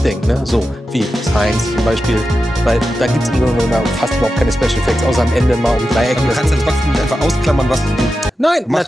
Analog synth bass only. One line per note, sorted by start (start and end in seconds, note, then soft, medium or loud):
0.23 0.45 C#2 loud
0.49 0.60 C#2 loud
0.62 0.73 C#2 medium
1.26 1.37 A#1 loud
1.52 1.63 A#2 medium
1.78 1.89 A#1 medium
2.04 2.15 A#1 loud
2.30 2.52 A#1 medium
2.56 2.67 A#1 loud
2.69 2.80 A#1 medium
2.81 2.93 A#2 medium
3.07 3.29 A#2 medium
3.33 3.55 F#1 loud
3.59 3.81 F#1 medium
3.85 3.96 F#1 loud
4.11 4.22 F#1 medium
4.37 4.59 F#1 loud
4.63 4.74 F#1 medium
4.76 4.87 F#1 medium
4.88 5.10 D#2 medium
5.14 5.36 D#2 medium
5.40 5.51 C#2 loud
5.66 5.77 G#1 medium
5.92 6.03 C#2 medium
6.18 6.29 C#2 loud
6.44 6.66 C#2 medium
6.69 6.80 C#2 loud
6.82 6.93 C#2 medium
6.95 7.06 G#1 medium
7.21 7.43 G#1 medium
7.47 7.69 G#1 loud
7.73 7.95 G#1 medium
7.99 8.10 G#1 medium
8.24 8.29 G#1 medium